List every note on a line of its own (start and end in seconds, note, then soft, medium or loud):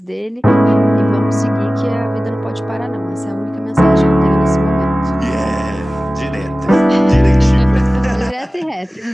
0.44 3.73 A2 medium
0.44 3.74 G#3 soft
0.44 3.74 B3 soft
0.44 3.75 C#4 soft
0.48 3.75 E4 medium
3.77 6.65 D2 medium
3.77 6.65 F#3 medium
3.77 6.66 A3 soft
3.77 6.66 C#4 soft
3.82 6.67 E4 medium
6.68 8.32 G3 medium
6.68 8.32 B3 medium
6.68 8.32 D4 soft
6.73 8.32 E4 medium
7.13 8.32 C2 medium